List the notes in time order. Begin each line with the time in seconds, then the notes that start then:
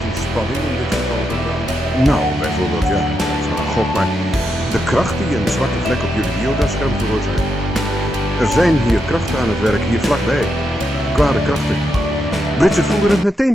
Already playing: E1 E2 B2 E3 B3 E4 G4 B4 E5 B5
0.16 E1 E2 B2 E3 B3 E4 G4, ride
0.54 E1 B3 C#5, ride
0.92 B1 E2 B2 E3 B3 E4 G4 B4 D5, snare, ride
1.01 D5
1.09 D5
1.16 D5
1.24 D5
1.30 E1 E2 B2 E3 B3 E4 G4 E5, ride
1.39 E5
1.48 E5
1.55 E5
1.63 E5
1.68 E1 E2 B2 E3 B3 E4 G4 C#5 E5, ride
1.77 E5
1.86 E5
1.94 E5
2.01 E5
2.05 D2 D3 F#3 A3 D4 F#4 E5 F#5 A5, kick, ride
2.15 F#5
2.22 F#5
2.30 F#5
2.37 F#5
2.44 D2 D3 E3 F#3 A3 D4 F#4 F#5, ride
2.53 F#5
2.61 F#5
2.69 F#5
2.76 F#5
2.81 D2 A3 C#5 F#5, kick, ride
2.93 F#5
3.00 F#5
3.08 F#5
3.17 D2 D3 F#3 A3 B4 F#5 A5, snare, ride
3.21 D4 F#4
3.27 A5
3.34 A5
3.42 A5
3.49 A5
3.57 D2 D3 F#3 A3 D4 F#4 A5, ride
3.65 A5
3.71 A5
3.80 A5
3.86 A5
3.94 F#2 D3 F#3 A3 D4 C#5 A5, ride
3.98 F#4
4.33 E1 E2 B2 E3 B3 E4 G4 B4 E5 B5, kick, crash
4.71 E1 E2 B2 E3 B3 E4 G4, ride
5.09 E1 B3 C#5, ride
5.46 B1 E2 B2 E3 B3 E4 G4 B4 D5, snare, ride
5.54 D5
5.61 D5
5.68 D5
5.76 D5
5.85 E1 E2 B2 E3 B3 E4 G4 E5, ride
5.93 E5
6.02 E5
6.08 E5
6.16 E5
6.23 A1 E2 B2 E3 B3 E4 G4 C#5 E5, ride
6.32 E5
6.40 E5
6.48 E5
6.55 E5
6.61 G1 G2 D3 G3 B3 D4 G4 D5 G5 A5, kick, ride
6.70 G5
6.77 G5
6.93 G5
6.99 G1 G2 D3 G3 A3 B3 D4 G4 G5, ride
7.09 G5
7.17 G5
7.24 G5
7.32 G5
7.38 G1 A3 C#5 G5, kick, ride
7.47 G5
7.56 G5
7.63 G5
7.71 G5
7.75 G1 G2 D3 G3 B3 D4 G4 B4 A5, snare, ride
7.83 A5
7.90 A5
7.98 A5
8.06 A5
8.13 G1 G2 D3 G3 B3 D4 G4 A5, ride
8.20 A5
8.27 A5
8.35 A5
8.42 A5
8.50 G1 G2 D3 G3 A3 B3 D4 G4 C#5 A5, ride
8.90 E1 E2 B2 E3 B3 E4 G4 E5 B5, kick, ride
9.27 E1 E2 B2 E3 B3 E4 G4, ride
9.66 E1 B3 C#5, ride
10.03 B1 E2 B2 E3 B3 E4 G4 B4 D5, snare, ride
10.12 D5
10.20 D5
10.28 D5
10.36 D5
10.41 E1 E2 B2 E3 B3 E4 G4 E5, ride
10.51 E5
10.58 E5
10.65 E5
10.74 E5
10.79 C#2 E2 B2 E3 B3 E4 G4 C#5 E5, ride
10.90 E5
10.99 E5
11.06 E5
11.17 D2 D3 F#3 A3 D4 F#4 D5 E5 A5, kick, ride
11.25 D5
11.33 D5
11.42 D5
11.50 D5
11.56 D2 D3 E3 F#3 A3 D4 F#4 D5, ride
11.65 D5
11.73 D5
11.81 D5
11.90 D5
11.94 D2 A3 D5 C#6, kick, ride
12.05 D5
12.12 D5
12.21 D5
12.28 D3 B4 D5 E5
12.32 D2 F#3 A3 D4 F#4, snare
12.40 E5
12.47 E5
12.54 E5
12.61 E5
12.69 D2 D3 F#3 A3 D4 F#4 E5, snare
12.78 E5
12.85 E5
12.90 E5, snare
13.00 E5
13.07 D2 D3 F#3 A3 D4 C#5 E5, snare
13.11 F#4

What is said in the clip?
die spanning in dit geval dan wel? Nou, bijvoorbeeld, ja, dat is maar een gok, maar de kracht die een zwarte vlek op jullie biodascherm veroorzaakt. Er zijn hier krachten aan het werk, hier vlakbij. Kwade krachten. Bridget voelde het meteen